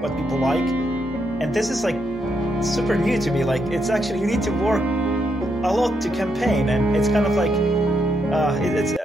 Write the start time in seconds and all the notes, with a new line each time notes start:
0.05 A#1 C#3 C4 G#4 F5
0.43 F4
0.79 G#4
1.13 A#3 C#4 F4
1.49 F4
1.86 C#4
2.23 A#1 G#3
2.58 F4
2.93 G#4
3.29 F3 C#4
3.47 F#3
3.63 G#3 F4
3.84 A#3
3.98 G#3 C#4
4.33 C#2 C#3 C4 D#4 G#4 D#5
4.71 D#4
5.05 G#4
5.41 A#3 C#4 F4
5.76 D#4
6.10 C#4 F#4
6.46 C#2 G#3 G#4
6.80 D#4
7.16 G#4
7.51 F3 C#4
7.87 D#4
8.23 G#3 C#4
8.60 F2 C4 D#4 G#4 F5